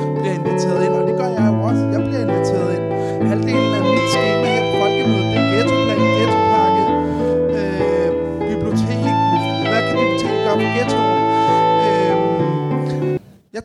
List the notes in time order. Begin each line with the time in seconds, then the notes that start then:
Already playing: D3 F#3 C4 A4
0.16 A4
0.45 F#3 A4
0.76 A4
1.08 A4
1.37 A2 E4
1.68 C#4
1.98 E4
2.28 E3 G4
2.60 E4
2.91 G4
3.20 A2 E4
3.52 C#4 C5
3.81 C#4 C5
3.96 E4
4.12 E3 G4 E5
4.44 E4 G5
4.73 G4
5.04 A2 E4
5.36 C#4 E5
5.66 E4 C5
5.97 A2 C5
6.27 G2 A4
6.56 F#2
6.87 E2 D4
7.19 B3
7.49 D4
7.79 E3 G#4
8.10 D4
8.41 G#4
8.71 A2 E4
9.02 C#4 A5
9.33 E4 G5
9.62 E3 G4
9.66 E5
9.93 E4 C5
10.25 G4 A4
10.54 A2 E4
10.60 G4
10.85 C#4 A4
11.16 E4
11.47 E3 G4
11.79 E4
12.09 G4
12.39 D3 F#4
12.71 C4
13.02 F#4